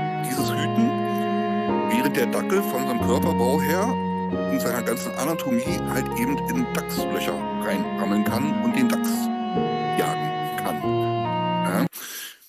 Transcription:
0.00 0.38 D#3 medium
0.00 0.34 G#3 soft
0.00 0.40 F#4 medium
0.00 0.34 G#4 soft
0.00 0.34 A#4 soft
0.37 1.63 A#2 medium
0.37 2.99 G#3 medium
0.37 1.71 F4 medium
1.68 2.96 C#4 soft
1.68 2.12 D#4 medium
1.68 2.96 F4 soft
1.68 2.96 A#4 soft
2.12 2.57 C#4 medium
2.56 3.02 F4 medium
2.99 4.28 F#2 soft
2.99 5.17 F#3 medium
2.99 4.23 A#4 medium
4.32 5.62 C#4 soft
4.32 5.62 F#4 soft
4.32 5.62 A#4 soft
4.32 4.77 D#5 medium
4.76 5.24 C#5 soft
5.22 5.66 C5 soft
5.66 6.94 C#2 soft
5.66 6.12 G#4 soft
6.10 6.98 F3 medium
6.10 6.56 A#4 soft
6.55 7.00 G#4 soft
6.96 8.29 G#3 medium
6.96 8.24 C#4 soft
6.96 8.24 F4 soft
6.96 7.42 F4 soft
6.96 8.24 C5 soft
7.40 7.86 D#4 soft
7.84 8.30 F4 medium
8.27 9.52 G#2 soft
8.27 9.57 A#3 medium
8.27 8.73 D#4 medium
8.71 9.15 G#4 medium
9.14 10.81 F#4 medium
9.56 10.83 D#3 medium
9.56 10.79 A#3 soft
9.56 10.79 G#4 soft
9.56 10.80 A#4 soft
10.82 11.87 A#2 medium
10.82 11.27 F4 medium
11.24 11.87 F3 medium
11.24 11.69 D#4 medium
11.68 11.87 C#4 medium

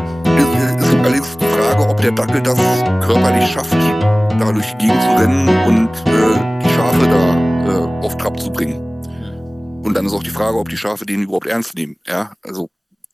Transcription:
0.00 0.51 E2 medium
0.25 0.40 E3 medium
0.25 0.40 G#3 medium
0.25 0.41 B3 medium
0.25 0.39 E4 loud
0.40 0.54 B3 soft
0.40 0.53 E4 medium
0.53 1.09 B2 medium
0.82 0.98 E3 medium
0.82 0.98 G#3 medium
0.82 0.98 B3 medium
0.82 0.97 E4 medium
0.98 1.12 B3 medium
0.98 1.11 E4 medium
1.11 1.67 E2 medium
1.41 1.68 E3 medium
1.41 1.69 G#3 medium
1.41 1.69 B3 medium
1.41 1.69 E4 medium
1.71 1.98 G#2 medium
1.99 2.27 A2 medium
2.28 2.83 B2 medium
2.57 2.72 F#3 loud
2.57 2.73 B3 loud
2.57 2.73 D#4 medium
2.57 2.72 F#4 medium
2.73 2.86 D#4 medium
2.73 2.86 F#4 medium
2.85 3.41 F#2 medium
3.14 3.42 F#3 medium
3.14 3.43 B3 medium
3.14 3.43 D#4 medium
3.14 3.43 F#4 medium
3.43 3.99 E2 medium
3.71 3.87 E3 medium
3.71 3.88 G#3 medium
3.71 3.88 B3 medium
3.71 3.87 E4 medium
3.88 4.02 B3 soft
3.88 4.01 E4 medium
4.01 4.29 G#2 loud
4.30 4.58 A2 medium
4.59 5.15 B2 medium
4.88 5.17 F#3 medium
4.88 5.17 B3 loud
4.88 5.17 D#4 medium
4.88 5.17 F#4 loud
5.17 5.73 F#2 loud
5.46 5.62 F#3 medium
5.46 5.62 B3 medium
5.46 5.63 D#4 medium
5.46 5.62 F#4 loud
5.63 5.77 D#4 soft
5.63 5.76 F#4 medium
5.76 6.32 E2 medium
6.05 6.21 E3 medium
6.05 6.21 G#3 loud
6.05 6.21 B3 medium
6.05 6.21 E4 loud
6.22 6.35 B3 medium
6.22 6.34 E4 medium
6.35 6.90 B2 medium
6.64 6.79 E3 medium
6.64 6.79 G#3 medium
6.64 6.79 B3 medium
6.64 6.78 E4 medium
6.79 6.93 B3 soft
6.79 6.92 E4 medium
6.92 10.74 E2 medium
6.92 10.75 B2 medium
6.92 10.75 E3 medium
6.92 10.75 G#3 medium
6.92 10.76 B3 medium
6.92 10.76 E4 loud

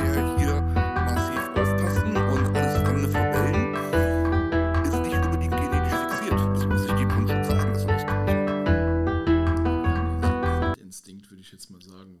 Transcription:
0.00 0.26 E1 medium
0.00 1.61 E3 medium
0.00 1.16 E4 medium
0.00 0.82 G4 medium
0.00 0.41 B4 medium
0.08 calabash click soft
0.17 0.76 B3 medium
0.17 calabash click soft
0.36 0.85 E1 medium
0.36 calabash thump medium
0.48 calabash click medium
0.58 calabash click soft
0.76 2.62 B3 medium
0.76 1.62 F#4 medium
0.76 calabash thump medium
0.96 1.13 E1 medium
0.96 2.15 G4 medium
0.96 calabash click medium
1.16 2.73 E4 medium
1.16 calabash thump medium
1.16 calabash click soft
1.36 2.51 C#5 medium
1.36 calabash click medium
1.56 2.04 G1 medium
1.56 2.14 G2 medium
1.56 2.67 D5 medium
1.56 calabash thump medium
1.77 calabash click soft
1.87 calabash click soft
1.96 3.19 B4 medium
1.96 calabash thump medium
2.15 2.64 G1 medium
2.15 3.98 G2 medium
2.15 3.57 G4 medium
2.36 calabash thump medium
2.36 calabash click medium
2.47 calabash click soft
2.55 3.13 D3 medium
2.55 calabash click soft
2.75 3.23 G1 medium
2.75 3.73 E5 medium
2.75 calabash thump medium
2.86 calabash click medium
2.96 calabash click soft
3.14 3.98 D3 medium
3.14 4.46 A4 medium
3.14 calabash thump medium
3.34 3.50 G1 medium
3.34 3.93 B4 medium
3.34 calabash click medium
3.53 3.98 G3 medium
3.53 calabash thump medium
3.53 calabash click soft
3.73 4.77 E5 medium
3.73 calabash click medium
3.93 4.42 E1 medium
3.93 4.51 E3 medium
3.93 5.16 B4 medium
3.93 calabash thump medium
3.93 calabash click soft
4.25 calabash click soft
4.32 5.58 G4 medium
4.32 calabash thump medium
4.52 5.01 E1 medium
4.52 6.36 E3 medium
4.52 5.92 E4 medium
4.65 calabash click soft
4.75 calabash thump medium
4.75 calabash click medium
4.84 calabash click soft
4.93 5.52 B3 medium
5.04 calabash click soft
5.12 5.61 E1 medium
5.12 6.12 C#5 medium
5.12 calabash thump medium
5.23 calabash click medium
5.33 calabash thump soft
5.52 7.39 B3 medium
5.52 6.37 F#4 medium
5.52 calabash thump soft
5.72 5.88 E1 medium
5.72 6.88 G4 medium
5.72 calabash thump soft
5.92 7.49 E4 medium
5.92 calabash click soft
6.11 7.27 C#5 medium
6.11 calabash click medium
6.31 6.79 G1 medium
6.31 6.88 G2 medium
6.31 calabash thump medium
6.51 calabash click soft
6.61 calabash click soft
6.70 7.94 B4 medium
6.70 calabash thump medium
6.89 7.38 G1 medium
6.89 8.73 G2 medium
6.89 8.30 G4 medium
7.10 calabash thump medium
7.10 calabash click medium
7.21 calabash click soft
7.29 7.87 D3 medium
7.29 calabash click soft
7.49 7.97 G1 medium
7.49 8.47 E5 medium
7.49 calabash thump medium
7.59 calabash click soft
7.69 calabash click soft
7.88 8.73 D3 medium
7.88 9.20 A4 medium
7.88 calabash thump medium
8.08 8.25 G1 medium
8.08 8.66 B4 medium
8.08 calabash click medium
8.27 8.72 G3 medium
8.27 calabash thump medium
8.27 calabash click soft
8.47 9.50 E5 medium
8.47 calabash click soft
8.66 9.16 E1 medium
8.66 9.26 E3 medium
8.66 9.89 B4 medium
8.66 calabash thump medium
8.88 calabash click soft
9.07 10.28 G4 medium
9.07 calabash thump medium
9.26 9.74 E1 medium
9.26 10.74 E3 medium
9.26 10.62 E4 medium
9.47 calabash thump medium
9.47 calabash click medium
9.57 calabash click soft
9.65 10.23 B3 medium
9.65 calabash click soft
9.84 10.34 E1 medium
9.84 10.74 C#5 medium
9.84 calabash thump medium
9.96 calabash click soft
10.06 calabash click soft
10.22 10.74 B3 medium
10.22 10.74 F#4 medium
10.22 calabash thump medium
10.43 10.60 E1 medium
10.43 10.74 G4 medium
10.43 calabash click medium
10.62 10.74 E4 medium
10.62 calabash thump medium
10.62 calabash click soft

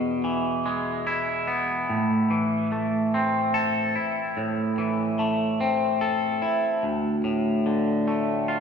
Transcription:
0.00 1.89 E2 medium
0.00 1.90 B2 medium
0.24 2.30 E3 medium
0.66 1.89 G#3 medium
1.07 3.54 E4 medium
1.47 1.89 B3 medium
1.89 3.96 A2 medium
2.30 4.37 E3 medium
2.72 5.19 A3 medium
3.14 5.60 C4 medium
3.54 6.01 A4 medium
3.95 6.01 E4 medium
4.37 6.43 A2 medium
4.78 6.84 E3 medium
5.19 6.84 A3 medium
5.61 6.84 C4 medium
6.01 6.84 A4 medium
6.42 6.83 E4 medium
6.83 8.60 D2 medium
7.24 8.60 A2 medium
7.66 8.60 D3 medium
8.07 8.60 A3 medium
8.48 8.60 F4 medium

